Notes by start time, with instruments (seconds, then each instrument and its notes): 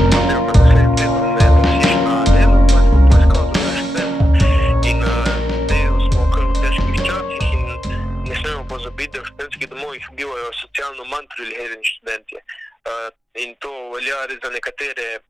Already playing: ambient pad C#4 A#4, muted trumpet A#4
0.12 muted trumpet F4, snare, closed hi-hat, tabla na
0.54 upright bass A#1, muted trumpet F4, kick, closed hi-hat, tabla na
0.78 tabla na
0.97 closed hi-hat, tabla na
1.21 tabla na
1.40 kick, closed hi-hat, tabla na
1.64 snare, tabla na
1.83 snare, closed hi-hat, tabla na
2.07 tabla na
2.26 upright bass F1, closed hi-hat, tabla na
2.50 tabla na, tabla ge
2.69 closed hi-hat, tabla na
2.92 upright bass C2, tabla na
3.11 upright bass F1, kick, closed hi-hat, tabla na
3.34 closed hi-hat, tabla na
3.54 snare, open hi-hat, tabla na
3.78 tabla na
3.97 snare, closed hi-hat, tabla na
4.19 kick, tabla na
4.40 upright bass A#1, muted trumpet C#5, kick, closed hi-hat, tabla na
4.63 tabla na
4.82 muted trumpet A#4, closed hi-hat, tabla na
5.06 snare, tabla na
5.25 muted trumpet A#4, snare, closed hi-hat, tabla na
5.48 snare, tabla na
5.69 upright bass F1, muted trumpet C5, closed hi-hat, tabla na
5.91 tabla na
6.11 muted trumpet C5, kick, closed hi-hat, tabla na
6.35 tabla na
6.54 closed hi-hat, tabla na, tabla ge
6.78 upright bass F1, snare, tabla na
6.97 muted trumpet C#5, snare, closed hi-hat, tabla na
7.21 tabla na
7.40 upright bass A#1, muted trumpet C5, kick, closed hi-hat, tabla na
7.63 tabla na
7.83 upright bass F1, closed hi-hat, tabla na
8.06 tabla na
8.26 kick, closed hi-hat, tabla na
8.49 snare, tabla na
8.69 snare, closed hi-hat, tabla na
8.90 tabla na
9.11 upright bass G#1, closed hi-hat, tabla na
9.34 tabla na, tabla ge
9.55 upright bass D#2, snare, closed hi-hat, tabla na
9.67 snare, closed hi-hat
9.78 snare, closed hi-hat, tabla na
9.88 snare, closed hi-hat
9.97 kick, closed hi-hat, tabla na
10.21 upright bass G#1, closed hi-hat, tabla na
10.41 snare, open hi-hat, tabla na
10.65 tabla na
10.83 snare, closed hi-hat, tabla na
11.07 kick, tabla na